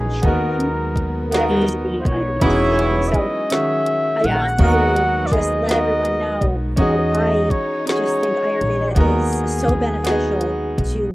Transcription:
Already playing: upright bass A#1, string section E3 G#3 D#4, grand piano C#4 D#4 F#4 G#4 A#4 B4, flugelhorn G#4
0.22 upright bass D#2, string section F#3 B3, grand piano B3 D#4 F#4, flugelhorn A#4, kick, closed hi-hat
0.28 grand piano A#4
0.60 closed hi-hat
0.96 kick, closed hi-hat
1.31 grand piano B3 D#4 F#4, snare, closed hi-hat
1.37 grand piano A#4
1.68 closed hi-hat
1.99 flugelhorn C5
2.05 upright bass B1, flugelhorn C#5, kick, closed hi-hat
2.40 upright bass E1, horn section E3 B3 C#4 E4, string section F#3 G#3 C#4, grand piano C#4 D#4 F#4, kick, closed hi-hat
2.46 grand piano G#4
2.79 closed hi-hat
3.08 flugelhorn E5
3.14 flugelhorn D#5, muted upright bass stroke, kick, closed hi-hat
3.50 grand piano D#3 C#4 F#4, flugelhorn E5, snare, closed hi-hat
3.55 grand piano G#4
3.86 closed hi-hat
4.24 upright bass A#1, flugelhorn F#5, closed hi-hat
4.58 upright bass D#2, horn section F#3 B3 D#4 F#4, string section F#3 B3, grand piano A#3 D#4, flugelhorn F#5, kick, closed hi-hat
4.62 grand piano B3 F#4 A#4
4.96 closed hi-hat
5.26 flugelhorn D5
5.32 horn section G#3 B3 D#4 G#4, flugelhorn D#5, kick, closed hi-hat
5.66 grand piano B3 D#4, flugelhorn D#5, closed hi-hat
5.70 grand piano F#4 A#4, snare
6.05 closed hi-hat
6.41 upright bass B1, kick, closed hi-hat
6.76 upright bass E2, string section E3 D#4, grand piano C#4 D#4 F#4, flugelhorn D#5, kick, closed hi-hat
6.82 grand piano G#4
7.15 closed hi-hat
7.50 flugelhorn C#5, muted upright bass stroke, kick, closed hi-hat
7.86 grand piano C#4 D#4 F#4, flugelhorn C#5, snare, closed hi-hat
7.91 grand piano G#4
8.23 closed hi-hat
8.61 upright bass A#1, closed hi-hat
8.90 flugelhorn G4
8.95 upright bass D#2, string section F#3 B3, grand piano B3 D#4 F#4, flugelhorn G#4, kick, closed hi-hat
9.00 grand piano A#4
9.33 closed hi-hat
9.68 kick, closed hi-hat
10.04 grand piano B3 D#4 F#4, snare, closed hi-hat
10.10 grand piano G#4
10.41 closed hi-hat
10.78 upright bass B1, kick, closed hi-hat

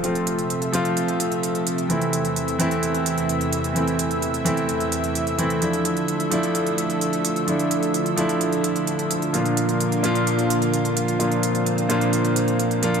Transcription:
Already playing: analog synth pad C3 F3 A3, grand piano F3 A3 C4 F4
0.03 grand piano F3 A3 C4 F4, analog synth pad E5, closed hi-hat
0.15 closed hi-hat
0.27 closed hi-hat
0.39 closed hi-hat
0.50 closed hi-hat
0.62 closed hi-hat
0.72 grand piano F3 A3 C4 F4, closed hi-hat
0.85 closed hi-hat
0.97 closed hi-hat
1.08 closed hi-hat
1.20 closed hi-hat
1.32 closed hi-hat
1.43 closed hi-hat
1.55 closed hi-hat
1.67 closed hi-hat
1.78 closed hi-hat
1.89 analog synth pad E2 E3, grand piano E3 A3 C4 E4, closed hi-hat
2.01 closed hi-hat
2.13 closed hi-hat
2.25 closed hi-hat
2.36 closed hi-hat
2.48 closed hi-hat
2.59 grand piano E3 A3 C4 E4, closed hi-hat
2.71 closed hi-hat
2.83 closed hi-hat
2.95 closed hi-hat
3.06 closed hi-hat
3.18 closed hi-hat
3.29 closed hi-hat
3.41 closed hi-hat
3.53 closed hi-hat
3.64 closed hi-hat
3.75 grand piano E3 A3 C4 E4, closed hi-hat
3.88 closed hi-hat
3.99 closed hi-hat
4.11 closed hi-hat
4.22 closed hi-hat
4.34 closed hi-hat
4.44 grand piano E3 A3 C4 E4, closed hi-hat
4.57 closed hi-hat
4.69 closed hi-hat
4.80 closed hi-hat
4.92 closed hi-hat
5.04 closed hi-hat
5.15 closed hi-hat
5.27 closed hi-hat
5.38 grand piano E3 A3 C4 E4, closed hi-hat
5.50 closed hi-hat
5.61 analog synth pad D3 F3 A3, grand piano F3 A3 D4 E4, closed hi-hat
5.73 closed hi-hat
5.85 closed hi-hat
5.97 closed hi-hat
6.08 closed hi-hat
6.20 closed hi-hat
6.30 grand piano F3 A3 D4 E4, closed hi-hat
6.43 closed hi-hat
6.55 closed hi-hat
6.66 closed hi-hat
6.78 closed hi-hat
6.90 closed hi-hat
7.01 closed hi-hat
7.13 closed hi-hat
7.25 closed hi-hat
7.36 closed hi-hat
7.47 grand piano F3 A3 D4 E4, closed hi-hat
7.59 closed hi-hat
7.71 closed hi-hat
7.83 closed hi-hat
7.94 closed hi-hat
8.06 closed hi-hat
8.16 grand piano F3 A3 D4 E4, closed hi-hat
8.29 closed hi-hat
8.41 closed hi-hat
8.52 closed hi-hat
8.64 closed hi-hat
8.76 closed hi-hat
8.87 closed hi-hat
8.99 closed hi-hat
9.11 closed hi-hat
9.22 closed hi-hat
9.33 grand piano A#2 F3 A#3 D4 F4, analog synth pad A#3 F4, closed hi-hat
9.46 closed hi-hat
9.57 closed hi-hat
9.69 closed hi-hat
9.80 closed hi-hat
9.92 closed hi-hat
10.03 grand piano A#2 F3 A#3 D4 F4, closed hi-hat
10.15 closed hi-hat
10.27 closed hi-hat
10.39 closed hi-hat
10.50 closed hi-hat
10.62 closed hi-hat
10.73 closed hi-hat
10.85 closed hi-hat
10.97 closed hi-hat
11.08 closed hi-hat
11.19 grand piano A#2 F3 A#3 D4 F4, analog synth pad C4, closed hi-hat
11.32 closed hi-hat
11.43 closed hi-hat
11.55 closed hi-hat
11.66 closed hi-hat
11.78 closed hi-hat
11.89 grand piano A#2 F3 A#3 D4 F4, closed hi-hat
12.01 closed hi-hat
12.13 closed hi-hat
12.25 closed hi-hat
12.36 closed hi-hat
12.48 closed hi-hat
12.59 closed hi-hat
12.71 closed hi-hat
12.82 grand piano F3 A#3 D4 F4, closed hi-hat
12.94 closed hi-hat

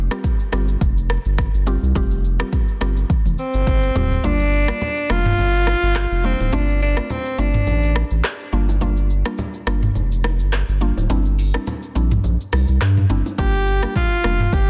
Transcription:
0.11 synth pluck G3 C4 F4 G4, cross-stick, shaker
0.24 kick, shaker
0.40 shaker
0.52 sub bass G1, synth pluck G3 C4 F4 G4, cross-stick, shaker
0.68 shaker
0.81 sub bass F1, kick, shaker
0.98 shaker
1.10 cross-stick
1.25 sub bass G1, shaker
1.38 kick, cross-stick, shaker
1.54 sub bass G1, shaker
1.67 synth pluck G3 C4 F4 G4
1.83 sub bass C2, shaker
1.95 sub bass F1, synth pluck G3 C4 F4 G4, kick, shaker
2.11 shaker
2.24 shaker
2.39 synth pluck G3 C4 F4 G4, cross-stick, shaker
2.52 kick, shaker
2.68 shaker
2.81 sub bass G1, synth pluck G3 C4 F4 G4, cross-stick, shaker
2.97 shaker
3.10 kick, high tom, shaker
3.26 sub bass F1, high tom, shaker
3.38 tenor saxophone C4, shaker
3.54 sub bass G1, shaker
3.67 sub bass G1, kick, shaker
3.83 shaker
3.95 sub bass D1, synth pluck G3 C4 F4 G4, floor tom
4.11 floor tom, shaker
4.24 sub bass G1, synth pluck G3 A#3 D4 F4, tenor saxophone D4, low conga, shaker
4.40 shaker
4.53 shaker
4.68 synth pluck G3 A#3 D4 F4, cross-stick, shaker
4.81 high bongo, low conga, shaker
4.97 shaker
5.10 sub bass F1, synth pluck G3 A#3 D4 F4, tenor saxophone F4, cross-stick, shaker
5.25 mid tom, shaker
5.38 sub bass G1, low conga, shaker
5.55 shaker
5.67 cross-stick, high bongo, low bongo
5.82 sub bass G1, shaker
5.96 cross-stick, clap, high bongo, shaker
6.11 sub bass F1, shaker
6.24 synth pluck G3 A#3 D4 F4, tenor saxophone C4
6.40 sub bass D1, low bongo, shaker
6.52 sub bass G1, synth pluck A3 C4 D4 F4, tenor saxophone D4, low conga, shaker
6.68 shaker
6.81 tenor saxophone D4, shaker
6.97 synth pluck A3 C4 D4 F4, cross-stick, shaker
7.09 tenor saxophone C4, high bongo, low conga, shaker
7.25 shaker
7.38 sub bass G1, synth pluck A3 C4 D4 F4, tenor saxophone D4, shaker
7.54 mid tom, shaker
7.67 sub bass A1, low conga, shaker
7.83 shaker
7.96 cross-stick, high bongo, low bongo
8.11 sub bass A1, shaker
8.24 cross-stick, clap, high bongo, shaker
8.40 shaker
8.52 sub bass G1, synth pluck G3 A#3 D4 F4
8.69 low bongo, shaker
8.81 synth pluck G3 A#3 D4 F4, low conga, shaker
8.97 shaker
9.10 shaker
9.25 synth pluck G3 A#3 D4 F4, cross-stick, shaker
9.38 high bongo, low conga, shaker
9.54 shaker
9.67 sub bass G1, synth pluck G3 A#3 D4 F4, cross-stick, shaker
9.82 mid tom, shaker
9.95 sub bass F1, low conga, shaker
10.12 shaker
10.24 cross-stick, high bongo, low bongo
10.39 sub bass G1, shaker
10.53 cross-stick, clap, high bongo, shaker
10.68 sub bass G1, shaker
10.81 synth pluck G3 A#3 D4 F4
10.97 sub bass D1, low bongo, shaker
11.10 sub bass G1, synth pluck G3 C4 D4 E4, low conga, shaker
11.25 shaker
11.39 open hi-hat, shaker
11.54 synth pluck G3 C4 D4 E4, cross-stick, shaker
11.67 high bongo, low conga, shaker
11.83 shaker
11.95 sub bass A#1, synth pluck G3 C4 D4 E4, shaker
12.11 mid tom, shaker
12.24 sub bass A#1, low conga, shaker
12.41 shaker
12.52 sub bass C2, cross-stick, open hi-hat, high bongo, low bongo, shaker
12.68 sub bass C2, shaker
12.81 sub bass G2, cross-stick, clap, high bongo, shaker
12.97 mid tom, shaker
13.10 sub bass G1, synth pluck G3 C4 D4 E4
13.26 low bongo, shaker
13.38 sub bass G1, synth pluck G3 A#3 D4 F4, tenor saxophone G4, kick, low conga, shaker
13.54 shaker
13.67 shaker
13.82 synth pluck G3 A#3 D4 F4, cross-stick, shaker
13.95 tenor saxophone F4, kick, high bongo, low conga, shaker
14.11 shaker
14.24 sub bass F1, synth pluck G3 A#3 D4 F4, cross-stick, shaker
14.40 mid tom, shaker
14.53 sub bass G1, tenor saxophone G4, kick, low conga, shaker

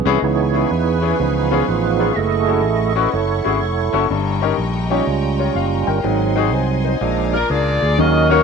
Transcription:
Already playing: tonewheel organ E3 B3 C#4 G#4
0.05 fingered electric bass C2, grand piano B3 C#4 E4 G#4
0.19 fingered electric bass C#2, grand piano C#3, string section C#5 G#5 B5 C#6, tonewheel organ D#5
0.23 tonewheel organ E3 B3 D#4 E4 G#4 C#5
0.53 grand piano B3 C#4 E4 G#4
0.67 tonewheel organ B4 C#5
0.71 fingered electric bass E2, tonewheel organ E3 G#4
1.02 grand piano B3 C#4 E4 G#4
1.19 fingered electric bass C#2, grand piano C#3, tonewheel organ F3 B3 D#4, string section F5
1.51 grand piano B3 C#4 F4 G#4
1.68 fingered electric bass A1, tonewheel organ F4 G#4 B4
1.99 grand piano B3 C#4 F4 G#4
2.12 tonewheel organ E5
2.16 fingered electric bass F#1, tonewheel organ A3 E4 G#4 A4 D#5, string section E4 F#5
2.47 grand piano C#4 E4 F#4 A4
2.64 fingered electric bass A1
2.95 grand piano C#4 E4 F#4 B4
3.12 fingered electric bass F#1, tonewheel organ E4 A4 C#5
3.44 fingered electric bass G#1, grand piano C#4 E4 F#4 G#4
3.62 fingered electric bass F1
3.93 fingered electric bass F#1, grand piano C#4 E4 F#4 A4
4.10 fingered electric bass G1, grand piano G2, string section D#5 G5 A#5
4.42 grand piano C#4 D#4 G4 A#4
4.58 fingered electric bass A#1
4.90 tonewheel organ G3 C#4 F4, grand piano C#4 D#4 G4 C#5
5.07 fingered electric bass C#2
5.39 grand piano F4 C#5
5.55 fingered electric bass F#1, grand piano F5
5.87 fingered electric bass G1, grand piano A#4 G5
6.04 fingered electric bass G#1, grand piano G#2, tonewheel organ F#3 C4 D#4, string section D#5 F#5 G#5 C6
6.36 grand piano C4 D#4 F#4 G#4
6.52 fingered electric bass C2, grand piano C5 G#5
6.85 grand piano D#4 C5
7.01 fingered electric bass A#1, grand piano A#2, tonewheel organ F3 G#3 D4, string section D5 F5 A#5
7.33 grand piano F4 D5, saxophone section A#4
7.50 fingered electric bass C#2, grand piano D4 A#4, saxophone section F4 G#4 D5
7.82 fingered electric bass D2, grand piano G#4
7.98 fingered electric bass D#2, grand piano D#3, tonewheel organ F#3 A#3 C#4 D#4 A#4, saxophone section F#4 A#4 D#5
8.30 grand piano A#3 C#4 D#4 F#4 A#4, saxophone section C#5

